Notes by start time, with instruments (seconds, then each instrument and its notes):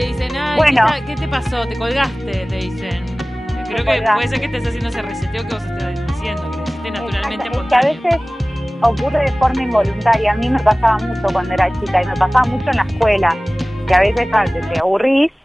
Already playing: picked electric bass C#2, electric slide guitar A#4
0.01 clean electric guitar C#3 F3 G#3 C4, kick, closed hi-hat
0.17 clean electric guitar F3 G#3 C4, kick, closed hi-hat
0.30 electric slide guitar C5, closed hi-hat
0.46 clean electric guitar F3 G#3 C4, closed hi-hat
0.59 picked electric bass A#1, clean electric guitar C#3 F3 G#3 C4, kick, closed hi-hat
0.76 closed hi-hat
0.88 picked electric bass C2, clean electric guitar C#3 F3 G#3 C4, electric slide guitar G#4, snare, closed hi-hat
1.03 clean electric guitar F3 G#3 C4
1.17 picked electric bass C#2, clean electric guitar C#3 F3 G#3 C4, closed hi-hat
1.32 clean electric guitar F3 G#3 C4, closed hi-hat
1.45 picked electric bass B1, clean electric guitar B2 F#3 A#3 D#4, electric slide guitar A#4, kick, closed hi-hat
1.63 closed hi-hat
1.75 closed hi-hat
1.91 snare, closed hi-hat
2.03 clean electric guitar B2 F#3 A#3 D#4, snare, closed hi-hat
2.20 closed hi-hat
2.32 picked electric bass A#1, clean electric guitar B2 F#3 A#3 D#4, kick, closed hi-hat
2.48 clean electric guitar F#3 A#3 D#4, kick, closed hi-hat
2.61 closed hi-hat
2.77 clean electric guitar F#3 A#3 D#4, closed hi-hat
2.90 picked electric bass B1, clean electric guitar B2 F#3 A#3 D#4, kick, closed hi-hat
3.07 closed hi-hat
3.19 clean electric guitar B2 F#3 A#3 D#4, electric slide guitar F#4, snare, closed hi-hat
3.34 clean electric guitar F#3 A#3 D#4
3.48 clean electric guitar B2 F#3 A#3 D#4, kick, closed hi-hat
3.64 clean electric guitar F#3 A#3 D#4, closed hi-hat
3.72 electric slide guitar A#4
3.77 picked electric bass G#1, clean electric guitar G#2 F3 C4 D#4, electric slide guitar G#4, kick, closed hi-hat
3.94 closed hi-hat
4.06 closed hi-hat
4.22 picked electric bass G#1, closed hi-hat
4.34 clean electric guitar G#2 F3 C4 D#4, electric slide guitar A#4, snare, closed hi-hat
4.63 clean electric guitar G#2 F3 C4 D#4, kick, closed hi-hat
4.79 clean electric guitar F3 C4 D#4, kick, closed hi-hat
4.92 electric slide guitar G#4, closed hi-hat
5.08 clean electric guitar F3 C4 D#4, closed hi-hat
5.20 picked electric bass G1, clean electric guitar G#2 F3 C4 D#4, kick, closed hi-hat
5.38 closed hi-hat
5.50 picked electric bass G#1, clean electric guitar G#2 F3 C4 D#4, electric slide guitar F4, snare, closed hi-hat
5.65 clean electric guitar F3 C4 D#4
5.79 picked electric bass C2, clean electric guitar G#2 F3 C4 D#4, closed hi-hat
5.95 clean electric guitar F3 C4 D#4, closed hi-hat
6.08 picked electric bass D#2, clean electric guitar D#3 A#3 C#4 G4, electric slide guitar D#4, kick, closed hi-hat
6.25 closed hi-hat
6.37 closed hi-hat
6.53 closed hi-hat
6.66 clean electric guitar D#3 A#3 C#4 G4, snare, closed hi-hat
6.95 picked electric bass C#2, clean electric guitar D#3 A#3 C#4 G4, closed hi-hat
7.10 clean electric guitar A#3 C#4 G4, kick, closed hi-hat
7.24 closed hi-hat
7.40 clean electric guitar A#3 C#4 G4, closed hi-hat
7.52 picked electric bass D#2, clean electric guitar D#3 A#3 C#4 G4, kick, closed hi-hat
7.69 clean electric guitar A#3 C#4 G4, closed hi-hat
7.82 clean electric guitar D#3 A#3 C#4 G4, snare, closed hi-hat
7.97 clean electric guitar A#3 C#4 G4
8.10 clean electric guitar D#3 A#3 C#4 G4, electric slide guitar C5, kick, closed hi-hat
8.26 clean electric guitar A#3 C#4 G4, closed hi-hat
8.40 picked electric bass C#2, clean electric guitar C#3 F3 G#3 C4, kick, closed hi-hat
8.56 closed hi-hat
8.68 closed hi-hat
8.84 picked electric bass C#2, closed hi-hat
8.97 clean electric guitar C#3 F3 G#3 C4, electric slide guitar G#4, snare, closed hi-hat
9.26 clean electric guitar C#3 F3 G#3 C4, kick, closed hi-hat
9.42 clean electric guitar F3 G#3 C4, kick, closed hi-hat
9.55 electric slide guitar A#4, closed hi-hat
9.71 clean electric guitar F3 G#3 C4, closed hi-hat
9.84 picked electric bass A#1, clean electric guitar C#3 F3 G#3 C4, kick, closed hi-hat
10.01 closed hi-hat
10.13 picked electric bass C2, clean electric guitar C#3 F3 G#3 C4, electric slide guitar G#4, snare, closed hi-hat
10.29 clean electric guitar F3 G#3 C4
10.42 picked electric bass C#2, clean electric guitar C#3 F3 G#3 C4, closed hi-hat
10.58 clean electric guitar F3 G#3 C4, closed hi-hat
10.70 picked electric bass B1, clean electric guitar B2 F#3 A#3 D#4, electric slide guitar F#4, kick, closed hi-hat
10.88 closed hi-hat
10.99 electric slide guitar F4, closed hi-hat
11.15 snare, closed hi-hat
11.28 clean electric guitar B2 F#3 A#3 D#4, snare, closed hi-hat
11.44 closed hi-hat
11.57 picked electric bass A#1, clean electric guitar B2 F#3 A#3 D#4, electric slide guitar D#4, kick, closed hi-hat
11.74 kick, closed hi-hat
11.86 picked electric bass G#1, clean electric guitar G#2 G3 C4 D#4, electric slide guitar G#4, snare, closed hi-hat
12.02 clean electric guitar G3 C4 D#4, closed hi-hat
12.15 picked electric bass C2, clean electric guitar G#2 G3 C4 D#4, closed hi-hat, high tom
12.32 closed hi-hat
12.44 picked electric bass G#1, clean electric guitar G#2 G3 C4 D#4, closed hi-hat, mid tom
12.60 clean electric guitar G3 C4 D#4, mid tom
12.73 picked electric bass G1, clean electric guitar G#2 G3 C4 D#4, closed hi-hat, floor tom
12.89 clean electric guitar G3 C4 D#4, closed hi-hat, floor tom
13.02 picked electric bass G#1, clean electric guitar G#2 F3 C4 D#4, electric slide guitar C5, kick, closed hi-hat
13.18 closed hi-hat
13.30 clean electric guitar G#2 F3 C4 D#4 G4 A#4, closed hi-hat
13.46 picked electric bass G#1, clean electric guitar F3 C4 D#4, closed hi-hat
13.59 clean electric guitar G#2 F3 C4 D#4, snare, closed hi-hat
13.88 clean electric guitar G#2 F3 C4 F4 G#4, electric slide guitar A#4, kick, closed hi-hat
13.92 clean electric guitar D#4
14.05 clean electric guitar F3 C4 D#4, kick, closed hi-hat
14.17 clean electric guitar G#2 F3 C4 D#4, electric slide guitar A#4, closed hi-hat
14.33 clean electric guitar F3 C4 D#4, closed hi-hat
14.46 picked electric bass G1, clean electric guitar F4 G#4, electric slide guitar G#4, kick, closed hi-hat
14.61 clean electric guitar F3 C4 D#4, electric slide guitar F4, closed hi-hat
14.74 picked electric bass G#1, clean electric guitar G#2 F3 C4 D#4, snare, closed hi-hat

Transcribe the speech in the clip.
dicen, ay, Bueno. ¿qué, ta- qué te pasó? ¿Te colgaste? Te dicen. Eh, Creo que puede ser que estés haciendo ese reseteo que vos estás diciendo, que lo hiciste naturalmente Exacto, es que a espontáneo. veces ocurre de forma involuntaria. A mí me pasaba mucho cuando era chica y me pasaba mucho en la escuela, que a veces ah, te, aburrís